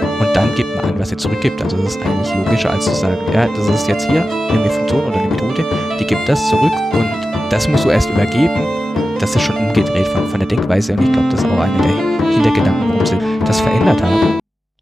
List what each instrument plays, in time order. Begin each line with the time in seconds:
Already playing: hurdy-gurdy D3 A3
0.01 lute D4, recorder D5, fiddle D5, frame drum
0.23 frame drum
0.43 frame drum
0.63 frame drum
0.83 frame drum
1.04 frame drum
1.24 hurdy-gurdy D3 A3, lute C4, fiddle C5, frame drum
1.44 lute C4, frame drum
1.64 lute A#3, fiddle A#4, frame drum
1.85 lute C4, fiddle C5, frame drum
2.06 lute D4, fiddle D5, frame drum
2.26 lute F4, fiddle F5
2.45 lute E4, fiddle E5, frame drum
2.66 lute D4, fiddle D5, frame drum
2.87 lute C4, fiddle C5, frame drum
3.06 lute A#3, fiddle A#4, frame drum
3.27 frame drum
3.47 lute C4, fiddle C5
3.68 lute D4, fiddle D5, frame drum
3.88 lute F4, fiddle F5, frame drum
4.09 lute F4, frame drum
4.28 lute E4, fiddle E5, frame drum
4.49 lute D4, fiddle D5, frame drum
4.69 fiddle C5
4.90 lute A#3, fiddle A#4, frame drum
5.10 lute A3, fiddle A4
5.30 lute C4, fiddle C5, frame drum
5.50 lute D4, fiddle D5
5.71 frame drum
5.90 lute E4, fiddle E5, frame drum
6.11 hurdy-gurdy D3 A3, lute F4, fiddle F5, frame drum
6.32 lute A4, fiddle A5, frame drum
6.52 lute A4, frame drum
6.67 lute A4
6.73 lute G4, fiddle G5, frame drum
6.92 lute F4, fiddle F5, frame drum
7.11 lute E4, fiddle E5
7.32 lute D4, fiddle D5, frame drum
7.53 lute C4, fiddle C5, frame drum
7.73 lute E4, fiddle E5, frame drum
7.94 lute F4, fiddle F5, frame drum
8.15 frame drum
8.36 lute D4
8.55 lute C4, fiddle C5, frame drum
8.76 frame drum
8.94 lute A#3, fiddle A#4, frame drum
9.15 lute C4, fiddle C5, frame drum
9.35 lute D4, fiddle D5, frame drum
9.56 fiddle F5
9.76 lute D4, fiddle D5, frame drum
10.17 frame drum
10.37 frame drum
10.57 frame drum
10.97 lute C3, hurdy-gurdy D3 A3, recorder C4, fiddle C4, frame drum
11.18 frame drum
11.38 lute A#2, recorder A#3, fiddle A#3, frame drum
11.58 lute C3, recorder C4, fiddle C4, frame drum
11.78 lute D3, recorder D4, fiddle D4, frame drum
11.97 lute F3, recorder F4, fiddle F4
12.18 lute E3, recorder E4, fiddle E4, frame drum
12.39 lute D3, recorder D4, fiddle D4, frame drum
12.59 lute C3, fiddle C4, frame drum
12.80 lute A#2, recorder A#3, fiddle A#3, frame drum
13.00 lute A#2, frame drum
13.20 lute A2, recorder A3, fiddle A3
13.40 lute A2, recorder A3, fiddle A3, frame drum
13.62 lute C3
13.81 lute D3, recorder D4, fiddle D4, frame drum
13.99 lute E3, recorder E4, fiddle E4, frame drum
14.20 lute E3, frame drum